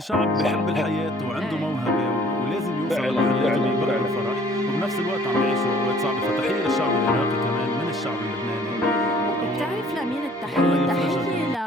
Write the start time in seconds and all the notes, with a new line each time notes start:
0.12 G#2 D#3 G#3 C4 D#4 F4
1.86 G#3 C4 D#4 F4
3.17 C3 G#3 C4 F4 G4
5.34 G#3 C4 F4 G4
6.22 D#4 C5
6.44 A#4
6.65 C4 G#4
6.87 G#3 F4
7.07 A#2 G3 A#3 D#4 F4 G4
8.82 A#3 D#4 F4 A#4
10.56 F3 C4 C#4 D#4 F4 G#4 C5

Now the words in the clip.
شعب بحب الحياة وعنده إيه. موهبة وب... ولازم يوصل لمحلات وبيلبق له الفرح وبنفس الوقت عم بيعيشوا أوقات صعبة. فتحية للشعب العراقي كمان من الشعب اللبناني. وبتعرف لمين التحية؟ تحية